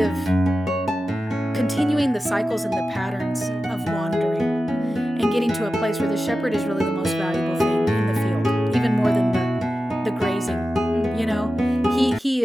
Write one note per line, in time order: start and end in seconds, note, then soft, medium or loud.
0.00 0.19 F2 medium
0.00 0.23 D#4 medium
0.00 0.24 C#5 medium
0.04 0.24 C#4 medium
0.26 1.08 F#2 medium
0.46 1.10 C#4 medium
0.67 0.87 C#5 medium
0.88 1.09 A5 medium
1.08 1.99 A2 medium
1.31 2.01 C#4 soft
1.55 2.02 C#5 medium
1.77 2.01 F#5 medium
2.00 2.92 B2 medium
2.25 2.95 E4 soft
2.50 2.96 E5 soft
2.72 2.95 G#5 medium
2.95 3.83 B2 medium
3.20 3.86 D#4 soft
3.41 3.85 D#5 soft
3.64 3.85 F#5 medium
3.86 5.46 E3 medium
4.12 4.57 G#4 medium
4.40 4.94 B3 medium
4.68 5.50 C#4 soft
4.95 5.50 B3 medium
5.23 5.49 G#4 medium
5.49 7.03 E3 medium
5.74 6.16 A4 medium
6.00 6.53 C#4 medium
6.27 7.08 D#4 medium
6.54 7.08 C#4 medium
6.80 7.07 A4 medium
7.05 7.86 E3 medium
7.34 7.58 B3 medium
7.59 7.85 B3 medium
7.59 7.86 G#4 medium
7.87 8.70 A2 medium
8.16 8.43 C#4 medium
8.45 8.71 C#4 medium
8.45 8.71 G#4 medium
8.73 9.58 B2 medium
9.05 9.32 E4 medium
9.33 9.59 E4 medium
9.33 9.59 F#4 medium
9.61 10.45 B2 medium
9.90 10.19 D#4 soft
10.20 10.45 D#4 soft
10.20 10.46 F#4 medium
10.47 12.07 E2 medium
10.76 11.19 G#4 medium
11.04 11.57 B3 medium
11.30 12.11 C#4 soft
11.58 12.12 B3 medium
11.84 12.11 G#4 medium
12.11 12.19 A2 medium